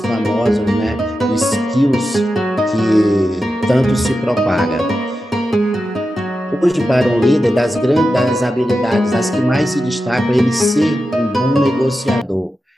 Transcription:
0.04 A#3 A#4
0.25 A#3 A#4
0.45 G#3 G#4
0.67 A#3 A#4
0.99 D#4 D#5
1.20 B3 B4
1.41 C#4 C#5
1.52 A#3 A#4
1.93 A#3 A#4
2.14 G#3 G#4
2.36 F#3 F#4
2.57 D#4 D#5
2.78 F#3 F#4
3.42 A#3 A#4
3.62 A#3 A#4
3.83 G#3 G#4
4.05 A#3 A#4
4.37 D#4 D#5
4.58 B3 B4
4.79 C#4 C#5
4.89 A#3 A#4
5.32 A#3 A#4
5.53 G#3 G#4
5.74 F#3 F#4
5.95 D#4 D#5
6.16 F#3 F#4
6.79 A#3 A#4
7.01 A#3 A#4
7.22 G#3 G#4
7.43 A#3 A#4
7.75 D#4 D#5
7.96 B3 B4
8.17 C#4 C#5
8.27 B3 B4
8.69 B3 B4
8.91 G#3 G#4
9.12 F#3 F#4
9.33 D#4 D#5
9.54 F#3 F#4
10.17 A#3 A#4
10.38 A#3 A#4
10.60 G#3 G#4
10.81 A#3 A#4
11.12 D#4 D#5
11.35 B3 B4
11.55 C#4 C#5
11.65 A#3 A#4
12.08 A#3 A#4

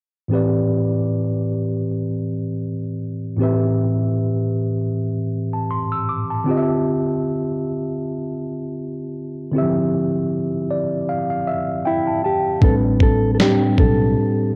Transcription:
0.28 A2 E3 C4
0.33 G4 B4 D5
3.36 A2 E3 C4
3.40 G4 B4 E5
5.53 A5
5.71 C6
5.92 E6
6.09 D6
6.31 A5
6.44 D3 C4 F4
6.49 G4 D#5
6.58 E5
9.51 D3 C4 E4
9.56 G4 E5
9.61 F3
10.71 D5
11.09 F5
11.30 F5
11.47 E5
11.85 E4 G5
12.07 A5
12.24 G4 A5
12.61 A1 A2 G3 C4 D4 A4 B4, kick
13.00 A4, kick
13.35 A2 A4
13.39 G3 C4 D4 G4, finger snap, snare
13.78 B1 A4, kick

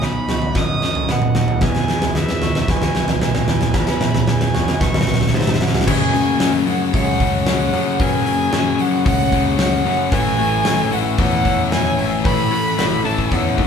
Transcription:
Already playing: B2 D#3 F#3 B3 C#4 F#4 B4
0.02 B1 D#4 B5, snare
0.29 F#4, snare, floor tom
0.42 floor tom
0.55 F#2 D#4 D#5 D#6, kick, snare, floor tom
0.82 F#3, snare
0.95 floor tom
1.08 B3 D#5 F#5, snare, mid tom
1.22 floor tom, mid tom
1.35 D#2 F#3, snare
1.48 floor tom
1.61 E2 E3 F#3 G#3 B3 B4 G#5, kick, snare, floor tom
1.75 snare
1.88 E3 G#4, snare
2.02 snare, floor tom
2.15 E2 B3 E5, snare
2.28 snare
2.42 F#4, snare, floor tom
2.55 snare, floor tom
2.68 B1 B3 B4 G#5, kick, snare, floor tom
2.82 snare
2.95 E3, snare
3.08 snare, floor tom
3.21 G#3 B4 G#5, snare, mid tom
3.35 snare, floor tom, mid tom
3.48 E2 E3, snare
3.61 snare, floor tom
3.74 E2 C#4 B4 B5, kick, snare, floor tom
3.87 snare
4.01 E3 G#4, snare, mid tom
4.14 snare, floor tom
4.27 E2 B3 G#5, snare
4.41 snare
4.54 F#4, snare, floor tom
4.68 snare, floor tom
4.80 B1 B3 B4 C#6, kick, snare, floor tom
4.94 snare, mid tom
5.01 snare
5.07 E3, snare, floor tom
5.14 snare
5.21 snare, floor tom
5.28 snare
5.33 G#2 G#3 B4 E5, snare, mid tom
5.41 snare
5.47 snare, floor tom, mid tom
5.54 snare
5.61 F#2 E3 F#5, snare
5.68 snare
5.74 snare, floor tom
5.81 snare
5.87 F#2 C#3 F#3 A3 C#4 G#4 B4 C#5 G#5, kick, crash
6.13 F#2 C#3 F#3 G#4, open hi-hat
6.40 F#2 C#3 F#3 C#4, snare, open hi-hat
6.67 F#2 C#3 F#3 F#5, open hi-hat
6.93 C#2 F#2 C#3 F#3 A3 C#5 F#5, kick, open hi-hat
7.20 F#2 C#3 F#3 C#4, kick, open hi-hat
7.46 F#2 C#3 F#3 C#5 F#5, snare, open hi-hat
7.73 F#2 C#3 F#3 C#4, open hi-hat
7.99 F#2 C#3 F#3 B4 G#5, kick, open hi-hat
8.26 F#2 C#3 F#3 G#4, open hi-hat
8.52 F#2 C#3 F#3 C#4, snare, open hi-hat
8.78 F#2 C#3 F#3 F#5, open hi-hat
9.05 C#2 F#2 C#3 F#3 A3 C#5 F#5, kick, open hi-hat
9.32 F#2 C#3 F#3 C#4, kick, open hi-hat
9.58 F#2 C#3 F#3 C#5 F#5, snare, open hi-hat
9.85 F#2 C#3 F#3 C#4, open hi-hat
10.11 A1 A2 E3 A3 F#4 B4 G#5, kick, open hi-hat
10.38 A2 E3 A3 F#4 A4, open hi-hat
10.65 A1 A2 E3 A3 C#4, snare, open hi-hat
10.91 A2 E3 A3 F#5, open hi-hat
11.18 E2 A2 E3 A3 C#5 F#5, kick, open hi-hat
11.44 A2 E3 A3 C#4, kick, open hi-hat
11.71 A2 E3 A3 C#5 G#5, snare, open hi-hat
11.98 A1 A2 E3 A3 C#4, open hi-hat
12.24 A1 A2 E3 A3 B4 B5, kick, open hi-hat
12.51 A2 E3 A3 F#4 A4, open hi-hat
12.78 A1 A2 E3 A3 C#4, snare, open hi-hat
13.04 A2 E3 A3 A5, open hi-hat
13.18 kick
13.31 E2 A2 E3 A3 C#5 F#5, kick, open hi-hat
13.57 D#2 A2 E3 A3 C#4, kick, open hi-hat

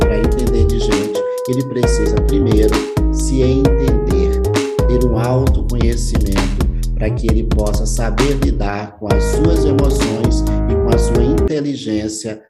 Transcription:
0.01 E1 A#4, kick, closed hi-hat
0.24 E1 G#4, kick, closed hi-hat
0.32 closed hi-hat
0.39 closed hi-hat
0.47 E1 G4, closed hi-hat
0.70 closed hi-hat
0.81 G#4
0.92 snare, clap, closed hi-hat
1.04 closed hi-hat
1.15 B4, closed hi-hat
1.38 closed hi-hat
1.45 closed hi-hat
1.53 closed hi-hat
1.60 closed hi-hat
1.83 G#1 A#4, kick, closed hi-hat
2.06 G#4, closed hi-hat
2.17 G#1, kick
2.29 G4, closed hi-hat
2.40 G#2
2.51 G#1, kick, closed hi-hat
2.57 closed hi-hat
2.63 G#4, closed hi-hat
2.68 closed hi-hat
2.74 snare, clap, closed hi-hat
2.97 G#1 D#4, kick, closed hi-hat
3.20 closed hi-hat
3.42 D#2 G4
3.54 G#1
3.65 G#1 A#4, kick, closed hi-hat
3.88 G1 G#4, kick, closed hi-hat
4.10 B1 G4, closed hi-hat
4.33 closed hi-hat
4.45 G#2 G#4, closed hi-hat
4.56 snare, clap, closed hi-hat
4.79 G#1 B4, kick, closed hi-hat
5.01 closed hi-hat
5.13 B2
5.24 closed hi-hat
5.47 E1, kick, closed hi-hat
5.70 D#1, closed hi-hat
5.81 E1, kick
5.92 closed hi-hat
6.15 E1, kick, closed hi-hat
6.21 closed hi-hat
6.26 closed hi-hat
6.32 closed hi-hat
6.37 snare, clap, closed hi-hat
6.61 E1, kick, closed hi-hat
6.83 closed hi-hat
7.06 B2
7.17 E1
7.29 E1, kick, closed hi-hat
7.51 E1, kick, closed hi-hat
7.59 closed hi-hat
7.67 closed hi-hat
7.74 E1, closed hi-hat
7.97 closed hi-hat
8.19 snare, clap, closed hi-hat
8.31 closed hi-hat
8.42 E1, kick, closed hi-hat
9.10 G#1 G#2 A#4, kick, closed hi-hat
9.33 B2 G#4, closed hi-hat
9.45 G#1, kick
9.56 G#2 G4, closed hi-hat
9.67 G#2
9.79 G#1, kick, closed hi-hat
9.84 closed hi-hat
9.90 G#4, closed hi-hat
9.96 closed hi-hat
10.01 G#2, snare, clap, closed hi-hat
10.24 G#1 D#4, kick, closed hi-hat
10.47 G#2, closed hi-hat
10.70 D#2 G4
10.81 G#1
10.92 G#1 G#2 A#4, kick, closed hi-hat
11.15 G1 B2 G#4, kick, closed hi-hat
11.38 B1 G#2 G4, closed hi-hat

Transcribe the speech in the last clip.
para entender de gente, ele precisa primeiro se entender, ter um autoconhecimento para que ele possa saber lidar com as suas emoções e com a sua inteligência